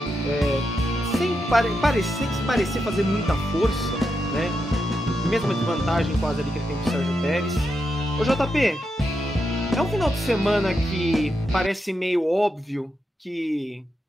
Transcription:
Already playing: A3 D4 F4
0.06 A1 D3, open hi-hat, high conga, low conga
0.41 A#1 A#2 C#5, kick, open hi-hat
0.77 A#1 A#3, kick, open hi-hat, low conga
0.95 high conga
1.11 F2 D4 D5, snare, open hi-hat
1.48 A#1 F4, open hi-hat, high conga, low conga
1.81 A1 E5, kick, open hi-hat
1.86 A2
2.20 C#2 E4, open hi-hat, high conga
2.54 G1 C#4 E5, snare, open hi-hat
2.74 high conga
2.92 A1 E3, open hi-hat, low conga
3.24 G1 D5, low conga
3.28 G2, kick, open hi-hat
3.63 G1 A#3, kick, open hi-hat, low conga
3.81 high conga
3.96 G1 C#5
4.00 D4, snare, open hi-hat
4.34 A1 A4, open hi-hat, high conga, low conga
4.68 A#1 A#2 C#5, kick
4.72 snare
4.90 snare
5.06 A#1 A#4, high tom, high conga
5.25 high tom
5.41 A#2 D4 D5, mid tom, high conga
5.61 mid tom, high conga
5.77 A#1 F3, floor tom, low conga
5.96 floor tom, low conga
6.14 A1 A2, kick, open hi-hat
6.85 F2 F3 E5, snare, open hi-hat
7.57 D2 D3 C5, kick, open hi-hat
8.28 A1 A2 A4, snare, open hi-hat
8.47 C5
8.83 A4
9.00 C#2 C#3 E4, kick, open hi-hat
9.35 A#1 A#2 E4, kick
9.69 A1 A2, snare, open hi-hat
10.06 A1 A2, kick
10.43 open hi-hat
10.77 E2 E3, kick
11.13 A1 A2, snare, open hi-hat
11.49 A#1 A#2, kick

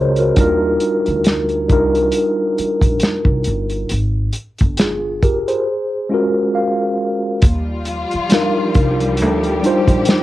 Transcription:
Already playing: C#2 G#3 C#4 F4 F#4 G#4 A#4 C5 C#5 D#5
0.16 F#4 A#4, closed hi-hat
0.36 D#2 G3 D4 D#4 F4, kick, closed hi-hat
0.41 A#4
0.80 closed hi-hat
1.06 D2, closed hi-hat
1.24 snare, closed hi-hat
1.49 closed hi-hat
1.68 C2 G3 D4 D#4 F4, kick, closed hi-hat
1.73 A#4
1.95 closed hi-hat
2.12 closed hi-hat
2.58 muted upright bass stroke, closed hi-hat
2.81 A#1, kick, closed hi-hat
3.00 snare, closed hi-hat
3.25 C2, kick
3.44 G1, closed hi-hat
3.70 closed hi-hat
3.89 G#1, closed hi-hat
4.33 closed hi-hat
4.59 G1, kick, closed hi-hat
4.77 F4 G#4, snare, closed hi-hat
5.23 G4 A#4, kick, closed hi-hat
5.48 G#4 C5, closed hi-hat
6.09 G#3 C#4 F4 F#4
6.14 A#4
6.55 F5
7.42 D#2 F3 G3 F4, kick, closed hi-hat
7.85 closed hi-hat
8.11 muted upright bass stroke, closed hi-hat
8.29 G3 D4 D#4 F4, snare, closed hi-hat
8.34 A#4
8.75 C2, kick, closed hi-hat
9.00 closed hi-hat
9.17 G4, closed hi-hat
9.22 D2
9.43 closed hi-hat
9.62 G3 D4 D#4 F4, closed hi-hat
9.67 C5
9.88 A#1, kick, closed hi-hat
10.05 snare, closed hi-hat

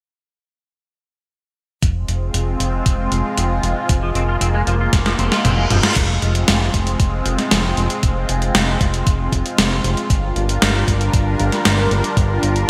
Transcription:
1.83 F1 G#3 C4 F4, kick, closed hi-hat
2.08 F1, closed hi-hat
2.34 F1, closed hi-hat
2.60 F1, closed hi-hat
2.86 F1, kick, closed hi-hat
3.12 F1, closed hi-hat
3.38 F1, closed hi-hat
3.63 F1, closed hi-hat
3.89 F1 A#3, kick, closed hi-hat
4.03 F3
4.15 F1 C4, closed hi-hat
4.29 F4
4.41 F1 C4, closed hi-hat
4.54 G#3
4.67 F1 F3, closed hi-hat
4.80 F4
4.93 F1, kick, snare, closed hi-hat, reverse cymbal
5.06 F3, snare
5.19 F1 C4, closed hi-hat
5.32 F4, snare
5.45 F1 C4, closed hi-hat, mid tom
5.58 G#3
5.70 F1 F3, closed hi-hat, mid tom
5.83 F4, snare
5.96 F1 G#3 C4 F4, kick, closed hi-hat, crash
6.22 F1, closed hi-hat
6.35 closed hi-hat
6.48 F1, snare, closed hi-hat
6.74 F1, kick, closed hi-hat
6.87 closed hi-hat
7.00 F1, kick, closed hi-hat
7.26 F1, closed hi-hat
7.39 snare, closed hi-hat
7.51 F1, snare, closed hi-hat
7.77 F1, closed hi-hat
7.90 closed hi-hat
8.03 F1, kick, closed hi-hat
8.29 F1, closed hi-hat
8.42 closed hi-hat
8.55 F1, snare, closed hi-hat
8.81 F1, kick, closed hi-hat
8.94 closed hi-hat
9.07 F1, kick, closed hi-hat
9.32 F1, kick, closed hi-hat
9.46 closed hi-hat
9.58 F1, snare, closed hi-hat
9.84 F1, closed hi-hat
9.97 closed hi-hat
10.10 G1 G3 D4 A#4, kick, closed hi-hat
10.36 G1, closed hi-hat
10.49 closed hi-hat
10.62 G1, snare, closed hi-hat
10.88 G1, kick, closed hi-hat
11.01 closed hi-hat
11.13 G1, kick, closed hi-hat
11.40 G1, closed hi-hat
11.52 snare, closed hi-hat
11.65 G1, snare, closed hi-hat
11.91 G1, closed hi-hat
12.04 closed hi-hat
12.17 G1, kick, closed hi-hat
12.43 G1, closed hi-hat
12.56 closed hi-hat

